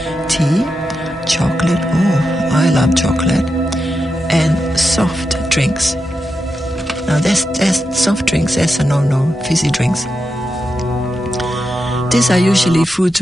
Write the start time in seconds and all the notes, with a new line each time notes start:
Already playing: C4 G4 B4 E5
0.06 D#3
0.58 D#3
1.12 E3
2.85 D#2
3.26 E3
7.56 B2 F#3 B4
8.63 G3
9.70 A3
10.78 G3
11.86 E3